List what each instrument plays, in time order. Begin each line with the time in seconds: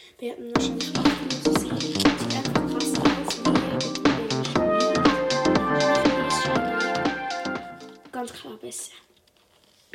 0.55 analog synth bass C2, synth stab F3 C4 D4 D#4 A#4, ambient pad C4, kick, closed hi-hat
0.81 open hi-hat
0.95 analog synth bass C2, closed hi-hat, high conga
1.05 kick, snare, closed hi-hat
1.24 ambient pad G4
1.30 open hi-hat, high conga
1.45 analog synth bass C2, synth stab F3 C4 D4 D#4 A#4, closed hi-hat
1.55 kick, closed hi-hat
1.70 analog synth bass A2, high conga
1.80 open hi-hat
1.95 analog synth bass G2, ambient pad D6, closed hi-hat
2.05 kick, snare, closed hi-hat, high conga
2.20 analog synth bass A#2, low conga
2.30 open hi-hat
2.45 analog synth bass A#1, closed hi-hat, high conga
2.55 analog synth bass C2, synth stab F3 C4 D4 D#4 A#4, kick, closed hi-hat
2.80 open hi-hat
2.94 analog synth bass C2, closed hi-hat, high conga
3.05 kick, snare, closed hi-hat
3.30 open hi-hat
3.45 analog synth bass C2, synth stab F3 C4 D4 D#4 C5, closed hi-hat, low conga
3.55 kick, snare, closed hi-hat, low conga
3.70 analog synth bass C3, high conga
3.81 open hi-hat
3.95 closed hi-hat
4.05 analog synth bass C3, kick, snare, closed hi-hat, high conga, low conga
4.30 analog synth bass C3, open hi-hat
4.45 closed hi-hat, high conga
4.55 analog synth bass F2, synth stab G3 C4 D#4 F4 A4, ambient pad F4, soft synth lead D#5, string machine G5 A5 C6, kick, closed hi-hat
4.80 open hi-hat
4.95 analog synth bass F2, closed hi-hat, high conga
5.05 soft synth lead C5, kick, snare, closed hi-hat
5.30 open hi-hat, high conga
5.43 analog synth bass F2, synth stab G3 C4 D#4 F4 A4, ambient pad G5, closed hi-hat
5.55 ambient pad C5, soft synth lead D5, kick, closed hi-hat
5.70 analog synth bass D3, high conga
5.80 open hi-hat
5.95 analog synth bass C2, closed hi-hat
6.05 soft synth lead C5, kick, snare, closed hi-hat, high conga
6.20 analog synth bass D#2, low conga
6.30 open hi-hat
6.45 analog synth bass D#2, closed hi-hat, high conga
6.55 analog synth bass F2, synth stab G3 C4 D#4 F4 A4, soft synth lead F5, kick, closed hi-hat
6.80 open hi-hat
6.95 analog synth bass F2, closed hi-hat, high conga
7.05 soft synth lead G5, kick, snare, closed hi-hat
7.30 soft synth lead F5, open hi-hat
7.45 analog synth bass F2, synth stab G3 C4 D#4 F4 C5, closed hi-hat, low conga
7.55 analog synth bass F1, kick, snare, closed hi-hat, low conga
7.70 analog synth bass F2, high conga
7.80 synth stab G3 C4 D#4 F4 A4, open hi-hat
7.95 closed hi-hat
8.05 kick, snare, closed hi-hat, high conga, low conga
8.30 open hi-hat
8.45 closed hi-hat, high conga